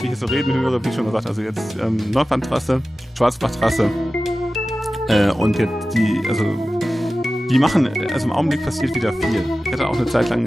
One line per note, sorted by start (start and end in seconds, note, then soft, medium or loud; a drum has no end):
0.00 0.41 G#2 medium
0.00 0.13 F#4 medium
0.27 0.69 A#4 medium
0.27 kick medium
0.27 crash medium
0.42 0.83 F#2 medium
0.84 1.26 A#2 medium
0.84 1.11 F#3 medium
0.84 1.11 A#3 medium
0.84 1.11 E4 medium
0.84 1.11 G#4 medium
0.84 hi-hat pedal medium
0.84 ride medium
1.27 1.69 G#2 medium
1.27 ride medium
1.56 1.69 F#3 medium
1.56 1.69 A#3 medium
1.56 1.70 E4 medium
1.56 1.70 G#4 medium
1.56 ride soft
1.70 2.12 F#2 medium
1.70 hi-hat pedal medium
1.70 ride medium
1.99 snare soft
1.99 ride soft
2.12 2.54 C#2 medium
2.12 ride medium
2.42 2.54 F3 medium
2.42 2.54 B3 medium
2.42 2.55 D#4 medium
2.56 2.97 D#2 medium
2.56 hi-hat pedal medium
2.56 ride medium
2.85 ride soft
2.98 3.40 A#1 medium
2.98 ride medium
3.40 3.82 B1 medium
3.40 3.67 F3 medium
3.40 3.67 B3 medium
3.40 3.67 D#4 medium
3.40 hi-hat pedal medium
3.40 ride medium
3.62 3.70 D#4 medium
3.69 4.10 E4 medium
3.69 kick medium
3.69 crash medium
3.84 4.25 C#2 medium
3.84 4.09 F3 medium
3.84 4.10 B3 medium
3.84 4.10 D#4 medium
4.14 4.53 F4 loud
4.26 4.67 A#1 medium
4.26 hi-hat pedal medium
4.26 ride medium
4.54 5.07 A4 loud
4.54 ride soft
4.68 5.09 B1 medium
4.68 ride medium
5.11 5.52 D#2 medium
5.11 5.53 F3 medium
5.11 5.54 B3 medium
5.11 5.54 D#4 medium
5.11 5.25 B4 loud
5.11 hi-hat pedal medium
5.11 ride medium
5.41 5.53 G#4 medium
5.53 5.95 F2 medium
5.53 6.19 F3 medium
5.53 6.20 B3 medium
5.53 6.20 D#4 medium
5.53 5.93 G#4 medium
5.53 ride medium
5.96 6.37 G2 medium
5.96 6.23 E4 medium
5.96 hi-hat pedal medium
5.96 ride medium
6.24 6.38 F4 medium
6.24 ride soft
6.38 6.80 G#2 medium
6.38 6.68 E4 medium
6.38 ride medium
6.67 6.82 F4 medium
6.81 7.22 A#2 medium
6.81 7.07 F3 medium
6.81 7.08 B3 medium
6.81 7.08 D#4 medium
6.81 7.11 E4 medium
6.81 hi-hat pedal medium
6.81 ride medium
7.10 7.23 F4 medium
7.10 ride soft
7.24 7.65 B2 medium
7.24 7.53 F#4 medium
7.24 ride medium
7.52 7.66 D#4 medium
7.52 snare soft
7.66 8.07 G#2 loud
7.66 7.92 A3 medium
7.66 7.93 C#4 medium
7.66 7.93 D#4 medium
7.66 7.80 E4 medium
7.66 hi-hat pedal medium
7.66 ride medium
7.95 8.08 F#4 medium
7.95 ride soft
8.09 8.50 F#2 medium
8.09 8.38 D#4 medium
8.09 ride medium
8.38 8.51 C#4 medium
8.51 8.93 F2 medium
8.51 8.81 D#4 medium
8.51 hi-hat pedal medium
8.51 ride medium
8.80 8.93 E4 medium
8.80 ride soft
8.94 9.35 F#2 medium
8.94 9.21 F#4 medium
8.94 ride medium
9.22 9.35 F#3 medium
9.22 9.35 A#3 medium
9.22 9.62 E4 loud
9.22 9.36 E4 medium
9.22 9.36 G#4 medium
9.22 kick medium
9.22 crash medium
9.36 9.77 D#2 loud
9.36 hi-hat pedal medium
9.65 9.78 F#4 medium
9.65 ride soft
9.78 10.20 C#2 medium
9.78 10.41 F4 medium
9.92 snare medium
10.06 snare medium
10.21 10.41 A#1 medium
10.21 10.41 F3 medium
10.21 10.41 B3 medium
10.21 10.41 D#4 medium
10.21 snare medium
10.21 hi-hat pedal medium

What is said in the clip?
mich jetzt so reden höre, wie schon gesagt, also jetzt ähm, Nordbahntrasse, Schwarzbachtrasse, äh, und jetzt die, also die machen, also im Augenblick passiert wieder viel. Ich hatte auch eine Zeit lang